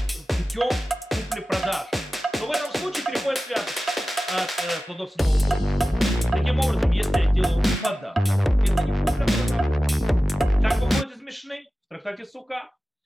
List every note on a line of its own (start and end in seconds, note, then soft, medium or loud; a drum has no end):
0.09 open hi-hat medium
0.30 kick medium
0.30 snare medium
0.50 closed hi-hat medium
0.61 low woodblock medium
0.70 kick medium
0.70 snare medium
0.91 closed hi-hat medium
0.91 low woodblock medium
1.02 closed hi-hat soft
1.11 kick medium
1.11 snare medium
1.32 closed hi-hat medium
1.32 low woodblock soft
1.52 kick medium
1.52 snare medium
1.63 low woodblock medium
1.72 open hi-hat medium
1.93 kick loud
1.93 snare medium
2.13 snare medium
2.13 closed hi-hat medium
2.24 low woodblock medium
2.34 kick medium
2.34 snare medium
2.54 snare medium
2.54 closed hi-hat medium
2.54 low woodblock medium
2.65 closed hi-hat soft
2.74 kick medium
2.74 snare medium
2.95 snare medium
2.95 closed hi-hat medium
3.06 low woodblock medium
3.15 kick loud
3.15 snare medium
3.36 snare medium
3.36 open hi-hat medium
3.56 kick medium
3.56 snare medium
3.67 snare medium
3.77 snare loud
3.77 closed hi-hat medium
3.88 snare medium
3.88 low woodblock medium
3.97 kick medium
3.97 snare loud
4.08 snare medium
4.17 snare loud
4.17 closed hi-hat medium
4.17 low woodblock medium
4.28 snare medium
4.28 closed hi-hat soft
4.38 kick loud
4.38 snare loud
4.49 snare medium
4.58 snare loud
4.58 closed hi-hat medium
4.58 low woodblock medium
4.69 snare medium
5.19 5.59 G1 medium
5.19 kick loud
5.19 crash loud
5.40 closed hi-hat medium
5.51 closed hi-hat soft
5.51 low woodblock medium
5.60 5.90 G1 loud
5.81 kick medium
5.81 open hi-hat medium
5.81 low woodblock medium
5.92 6.31 A#1 loud
6.01 snare loud
6.21 closed hi-hat medium
6.32 6.71 D2 loud
6.32 low woodblock medium
6.62 open hi-hat loud
6.73 6.92 A1 loud
6.83 kick loud
6.94 7.53 G1 loud
7.03 closed hi-hat medium
7.14 kick loud
7.14 closed hi-hat soft
7.14 low woodblock medium
7.44 kick medium
7.44 open hi-hat medium
7.44 low woodblock medium
7.55 7.74 G1 medium
7.64 snare loud
7.85 closed hi-hat medium
7.85 low woodblock soft
8.16 8.44 G2 loud
8.16 low woodblock medium
8.26 open hi-hat medium
8.46 8.85 G1 loud
8.46 kick loud
8.66 closed hi-hat medium
8.77 closed hi-hat soft
8.77 low woodblock medium
8.87 9.16 G1 loud
9.07 kick medium
9.07 open hi-hat medium
9.07 low woodblock medium
9.18 9.57 A#1 medium
9.28 snare loud
9.48 closed hi-hat medium
9.59 9.98 D2 loud
9.59 low woodblock medium
9.89 open hi-hat medium
10.00 10.18 A1 loud
10.09 kick loud
10.20 10.80 G1 loud
10.30 closed hi-hat medium
10.41 kick loud
10.41 closed hi-hat soft
10.41 low woodblock medium
10.70 kick medium
10.70 open hi-hat medium
10.70 low woodblock medium
10.81 11.00 D2 loud
10.91 snare loud